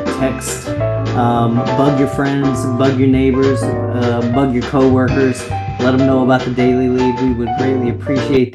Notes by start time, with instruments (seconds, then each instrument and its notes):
Already playing: upright bass F2
0.05 grand piano C4 G4 A4 C5, snare, ride
0.17 upright bass C2, grand piano A3 C4 E4 G4, brush sweep
0.46 snare, hi-hat pedal
0.56 upright bass E2
0.64 upright bass A#1, grand piano D4 D5, snare
0.76 upright bass A1, brush sweep, kick
0.80 grand piano E4 A4 C#5 E5
0.96 grand piano C#4 G4 A4 C#5
1.05 grand piano A3 C#4 E4 G4, snare, hi-hat pedal
1.24 upright bass E2
1.34 upright bass E1, brush sweep, kick
1.56 grand piano G4 C#5 E5 G5
1.65 grand piano A4 C#5 E5 A5, snare, hi-hat pedal
1.75 snare
1.83 upright bass D#2, grand piano G5, snare
1.85 grand piano G4 D5 E5, snare
1.95 upright bass D2, brush sweep, kick, snare
2.13 kick
2.24 snare, hi-hat pedal
2.42 upright bass C#2, grand piano C4 E4 F4 G4, snare
2.54 upright bass A1, brush sweep, kick
2.83 snare, hi-hat pedal
3.00 upright bass A#2
3.13 upright bass D#2, brush sweep, kick
3.34 grand piano C5
3.41 upright bass A1, grand piano C#5, snare, hi-hat pedal
3.61 grand piano A#3 C4 D#4 F#4 D#5
3.71 upright bass G#1, grand piano D5, brush sweep, kick
3.93 grand piano F#4
4.01 grand piano A#4, snare, hi-hat pedal
4.19 upright bass G#2, grand piano D#5, snare
4.31 upright bass C#2, grand piano F5, brush sweep, kick
4.61 snare, hi-hat pedal
4.79 snare
4.90 upright bass G#2, brush sweep, kick
5.07 grand piano G#3 C4 D#4 F4 D#5, kick, ride
5.19 hi-hat pedal
5.37 muted upright bass stroke, snare
5.49 upright bass G2, grand piano G5, brush sweep, kick
5.68 kick
5.79 snare, hi-hat pedal
5.97 grand piano E5, snare
6.09 upright bass C2, grand piano A#3 D4 E4 G4, brush sweep, kick
6.39 snare, hi-hat pedal
6.57 grand piano F5, snare
6.68 upright bass F2, brush sweep, kick
6.97 upright bass D#2, grand piano A5, snare, hi-hat pedal
7.16 snare
7.27 upright bass D2, brush sweep, kick
7.47 grand piano F#5
7.57 upright bass G#1, grand piano A3 C4 D#4 F#4, snare, hi-hat pedal
7.86 upright bass G1, brush sweep, kick
8.06 grand piano D5
8.16 upright bass A#1, grand piano A#3 D4 F4 A4, snare, hi-hat pedal
8.33 ride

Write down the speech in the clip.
text um, bug your friends, bug your neighbors, uh, bug your coworkers. Let them know about the daily lead. We would greatly appreciate